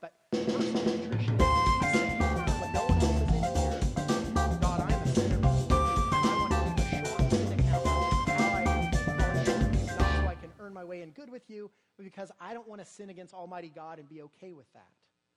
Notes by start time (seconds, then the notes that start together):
0.33 snare
0.48 snare
0.59 snare
0.75 snare
0.86 snare
1.12 mid tom
1.28 mid tom
1.39 D2 G4 C5 F5 C6, kick, closed hi-hat, muted conga, shaker
1.55 snare, shaker
1.66 muted slap bass stroke, kick, closed hi-hat, muted conga, shaker
1.80 D3 G4 C5 F5 G5, closed hi-hat, shaker
1.93 F4, snare, closed hi-hat, high conga, shaker
2.08 muted slap bass stroke, shaker
2.20 D2 G4 C5 F5, snare, closed hi-hat
2.35 G5, muted hollow-body jazz guitar stroke, low conga, shaker
2.47 A5, muted hollow-body jazz guitar stroke, kick, closed hi-hat, muted conga, shaker
2.62 muted hollow-body jazz guitar stroke, shaker
2.74 G4 C5 F5, muted slap bass stroke, closed hi-hat, muted conga, shaker
2.89 F2, muted hollow-body jazz guitar stroke, kick, snare, shaker
3.00 D2, muted hollow-body jazz guitar stroke, snare, closed hi-hat, high conga, shaker
3.16 muted hollow-body jazz guitar stroke, high conga, shaker
3.28 A1, kick, open hi-hat
3.43 G4 C5 F5, closed hi-hat, shaker
3.54 D2 G4 C5 F5, closed hi-hat, muted conga, shaker
3.70 snare, shaker
3.81 muted hollow-body jazz guitar stroke, muted slap bass stroke, kick, closed hi-hat, muted conga, shaker
3.96 D3 G4 C5 F5, closed hi-hat, shaker
4.08 G4, snare, closed hi-hat, high conga, shaker
4.24 muted slap bass stroke, shaker
4.35 D2 G4 C5 F5, closed hi-hat
4.50 muted hollow-body jazz guitar stroke, low conga, shaker
4.62 muted slap bass stroke, muted hollow-body jazz guitar stroke, kick, closed hi-hat, muted conga, low conga, shaker
4.78 D3, muted hollow-body jazz guitar stroke, shaker
4.89 G4 C5 F5, kick, closed hi-hat, muted conga, low conga, shaker
5.05 C3, muted hollow-body jazz guitar stroke, snare, shaker
5.15 G2, snare, closed hi-hat, high conga, shaker
5.31 muted hollow-body jazz guitar stroke, kick, high conga, shaker
5.43 C2 G4 C5 F5, kick, open hi-hat
5.58 muted hollow-body jazz guitar stroke, closed hi-hat, shaker
5.70 D2 G4 C5 F5 D6, kick, closed hi-hat, muted conga, shaker
5.85 snare, shaker
5.96 muted slap bass stroke, muted hollow-body jazz guitar stroke, kick, closed hi-hat, muted conga, shaker
6.12 D3 G4 C5 G5 C6, closed hi-hat, shaker
6.23 G4, muted hollow-body jazz guitar stroke, snare, closed hi-hat, high conga, shaker
6.39 muted slap bass stroke, shaker
6.50 D2 G4 C5 F5 A5, snare, closed hi-hat
6.66 muted hollow-body jazz guitar stroke, low conga, shaker
6.70 A5
6.76 G5, muted slap bass stroke, muted hollow-body jazz guitar stroke, kick, closed hi-hat, muted conga, shaker
6.92 D3, muted hollow-body jazz guitar stroke, shaker
7.04 G4 C5 F5, closed hi-hat, muted conga, shaker
7.19 C3, muted hollow-body jazz guitar stroke, kick, snare, shaker
7.30 G2, muted hollow-body jazz guitar stroke, snare, closed hi-hat, high conga, shaker
7.46 muted hollow-body jazz guitar stroke, high conga, shaker
7.59 C2, kick, open hi-hat
7.73 G4 C5 F5, shaker
7.85 D2 G4 C5 F5 C6, closed hi-hat, muted conga, shaker
8.00 snare, shaker
8.11 muted hollow-body jazz guitar stroke, muted slap bass stroke, kick, closed hi-hat, muted conga, shaker
8.26 D3 G4 C5 F5, closed hi-hat, shaker
8.38 G4, muted hollow-body jazz guitar stroke, snare, closed hi-hat, high conga, shaker
8.53 muted slap bass stroke, shaker
8.65 D2 G4 C5 F5 G5, closed hi-hat
8.81 muted hollow-body jazz guitar stroke, low conga, shaker
8.93 D5, muted hollow-body jazz guitar stroke, muted slap bass stroke, kick, closed hi-hat, muted conga, low conga, shaker
9.07 D3, muted hollow-body jazz guitar stroke, shaker
9.18 G4 C5 F5, kick, closed hi-hat, muted conga, low conga, shaker
9.34 C3, muted hollow-body jazz guitar stroke, snare, shaker
9.45 G4 C5 F5, muted slap bass stroke, snare, closed hi-hat, high conga, shaker
9.61 G2, kick, high conga, shaker
9.73 muted hollow-body jazz guitar stroke, kick, open hi-hat
9.87 G4 C5 F5, closed hi-hat, shaker
9.99 D2 G4 C5 D5 F5, kick, crash, muted conga, shaker